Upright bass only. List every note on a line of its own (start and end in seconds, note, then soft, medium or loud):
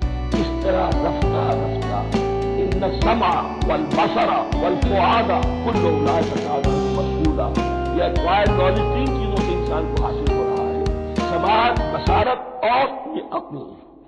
0.00 1.18 B1 loud
1.22 3.02 A1 loud
3.02 4.78 D2 loud
4.82 5.69 E2 loud
5.73 6.30 G1 loud
6.64 8.42 C2 loud
8.46 10.23 A#1 loud
10.26 12.03 D#2 medium
12.07 12.23 F2 loud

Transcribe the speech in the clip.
इस तरह रफ्ता रफ्ता इन समा वल बसरा वल फुआदा कुल्लो उलाय का कानून मसूला यह एक्वायर्ड नॉलेज तीन चीज़ों से इंसान को हासिल हो रहा है। समात, बसारत और ये अक्ल